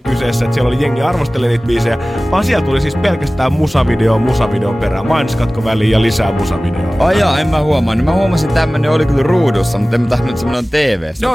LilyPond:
<<
  \new Staff \with { instrumentName = "Grand piano" } { \time 4/4 \key bes \minor \tempo 4 = 114 <bes, bes des' aes'>8 r16 <bes, bes des' aes'>8 r16 <bes, bes des' bes'>4~ <bes, bes des' bes'>16 r8 <bes, bes des' aes'>16 r16 <bes, bes des' aes'>16 | <f c' ees' aes'>8 r16 <f c' ees' aes'>8 r16 <f c' ees' aes'>4~ <f c' ees' aes'>16 r8 <f c' ees' aes'>16 r16 <f c' ees' aes'>16 | <bes, bes des' aes'>8 r16 <bes, bes des' aes'>8 r16 <bes, bes des' ees'>4~ <bes, bes des' ees'>16 r8 <bes, bes des' aes'>16 r16 <bes, bes des' aes'>16 | <f c' ees' aes'>8 r16 <f c' ees' aes'>8 r16 <f c' ees' f'>4~ <f c' ees' f'>16 r8 <f c' ees' bes'>16 r16 <f c' ees' aes'>16 |
<bes, bes des' aes'>8 r16 <bes, bes des' aes'>8 r16 <bes, bes des' f'>4~ <bes, bes des' f'>16 r8 <bes, bes des' aes'>16 r16 <bes, bes des' bes'>16 | }
  \new Staff \with { instrumentName = "Fingered electric bass" } { \clef bass \time 4/4 \key bes \minor bes,,8 bes,16 bes,16 bes,,8 bes,8 bes,,8 bes,8 bes,8 e,,8 | f,,8 f,16 f,16 f,,8 f,8 f,,8 f,8 f,8 a,,8 | bes,,8 bes,16 bes,16 bes,,8 bes,8 bes,,8 bes,8 bes,8 e,,8 | f,,8 f,16 f,16 f,,8 f,8 f,,8 f,8 f,8 a,,8 |
bes,,8 bes,16 bes,16 bes,,8 bes,8 bes,,8 bes,8 bes,8 e,,8 | }
>>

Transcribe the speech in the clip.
kyseessä, että siellä oli jengi arvosteli niitä biisejä, vaan siellä tuli siis pelkästään musavideo musavideon perään. Mainoskatko väliin ja lisää musavideoita. Ai jaa, en mä huomannut. Mä huomasin tämmönen oli kyllä ruudussa, mutta en mä tajunnut, että semmonen on tv Joo,